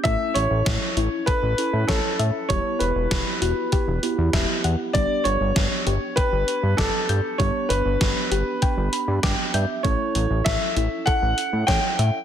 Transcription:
<<
  \new Staff \with { instrumentName = "Grand piano" } { \time 4/4 \key a \mixolydian \tempo 4 = 98 e''8 cis''4. b'4 a'4 | cis''8 b'2 r4. | d''8 cis''4. b'4 a'4 | cis''8 b'2 r4. |
cis''4 e''4 fis''4 g''4 | }
  \new Staff \with { instrumentName = "Synth pluck" } { \time 4/4 \key a \mixolydian a8 r4 e'8 a'8 r8 cis''8 e''8 | g8 r4 fis'8 g'8 r8 e''8 fis''8 | g8 r4 g'8 g''8 r8 d'''8 g'''8 | g8 r4 g'8 g''8 r8 d'''8 g'''8 |
a8 r4 e'8 a'8 r8 cis''8 e''8 | }
  \new Staff \with { instrumentName = "Synth keys" } { \time 4/4 \key a \mixolydian << { r1 | r1 | r1 | r2 r8 b''8 g''8 e''8 |
r1 | } \\ { <cis' e' a'>2~ <cis' e' a'>8 <cis' e' a'>4. | <b e' g'>2~ <b e' g'>8 <b e' g'>4. | <b d' g'>1 | <b d' g'>1 |
<cis' e' a'>1 | } >> }
  \new Staff \with { instrumentName = "Analog synth bass" } { \clef bass \time 4/4 \key a \mixolydian a,,16 r16 a,,16 a,,16 a,,16 r16 a,,16 r8 a,,16 r16 a,16 a,,16 r16 a,16 r16 | e,,16 r16 e,,16 e,,16 e,,16 r16 e,,16 r8 e,,16 r16 e,16 e,,16 r16 e,16 r16 | g,,16 r16 g,,16 g,,16 g,,16 r16 g,,16 r8 g,,16 r16 g,16 g,,16 r16 g,16 r16 | g,,16 r16 g,,16 g,,16 g,,16 r16 g,,16 r8 g,,16 r16 g,16 g,,16 r16 g,16 r16 |
a,,16 r16 a,,16 a,,16 a,,16 r16 a,,16 r8 a,,16 r16 a,16 a,,16 r16 a,16 r16 | }
  \new DrumStaff \with { instrumentName = "Drums" } \drummode { \time 4/4 <hh bd>8 hh8 <hh bd sn>8 hh8 <hh bd>8 hh8 <hh bd sn>8 hh8 | <hh bd>8 hh8 <hh bd sn>8 hh8 <hh bd>8 hh8 <hh bd sn>8 hh8 | <hh bd>8 hh8 <hh bd sn>8 hh8 <hh bd>8 hh8 <hh bd sn>8 hh8 | <hh bd>8 hh8 <hh bd sn>8 hh8 <hh bd>8 hh8 <hh bd sn>8 hh8 |
<hh bd>8 hh8 <hh bd sn>8 hh8 <hh bd>8 hh8 <hh bd sn>8 hh8 | }
>>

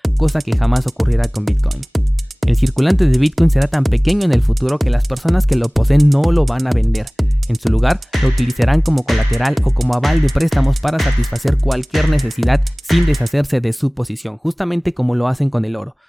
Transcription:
\new DrumStaff \with { instrumentName = "Drums" } \drummode { \time 4/4 \tempo 4 = 126 <hh bd>16 hh16 hh16 hh16 <hh bd>16 hh16 hh16 hh16 <hh bd>16 hh16 hh16 hh16 <hh bd>16 hh16 hh16 hh16 | <hh bd>16 hh16 hh16 hh16 <hh bd>16 hh16 hh16 hh16 <hh bd>16 hh16 hh16 hh16 <hh bd>16 hh16 hh16 hh16 | <hh bd>16 hh16 hh16 hh16 <hh bd>16 hh16 hh16 hh16 <hh bd>16 hh16 hh16 hh16 <hh bd>16 hh16 hh16 hh16 | <hh bd>16 hh16 hh16 hh16 <hh bd>16 hh16 hh16 hh16 <hh bd>16 hh16 hh16 hh16 <hh bd>16 hh16 hh16 hh16 |
<hh bd>16 hh16 hh16 hh16 <hc hh bd>16 hh16 hh16 hh16 <hh bd>16 hh16 hh16 hh16 <hc hh bd>16 hh16 hh16 hh16 | <hh bd>16 hh16 hh16 hh16 <hc hh bd>16 hh16 hh16 hh16 <hc hh bd>16 hh16 hh16 hh16 <hc hh bd>16 hh16 hh16 hh16 | <hh bd>16 hh16 hh16 hh16 <hc hh bd>16 hh16 hh16 hh16 <hh bd>16 hh16 hh16 hh16 <hc hh bd>16 hh16 hh16 hh16 | }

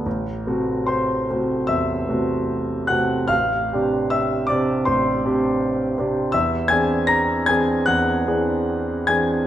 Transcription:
\new Staff \with { instrumentName = "Grand piano" } { \time 4/4 \key e \phrygian \tempo 4 = 76 << { r4 <c'' c'''>4 <e'' e'''>4. <fis'' fis'''>8 | <f'' f'''>4 <e'' e'''>8 <d'' d'''>8 <c'' c'''>4. r8 | <e'' e'''>8 <gis'' gis'''>8 <bes'' bes'''>8 <gis'' gis'''>8 <fis'' fis'''>4. <gis'' gis'''>8 | } \\ { a,,8 <c a c' fis'>4 <c a c' fis'>8 e,8 <c a c' fis'>4 <c a c' fis'>8 | a,,8 <c c' d' g'>4 <c c' d' g'>8 a,,8 <c c' d' g'>4 <c c' d' g'>8 | e,8 <e bis d' gis'>4 <e bis d' gis'>8 e,8 <e bis d' gis'>4 <e bis d' gis'>8 | } >> }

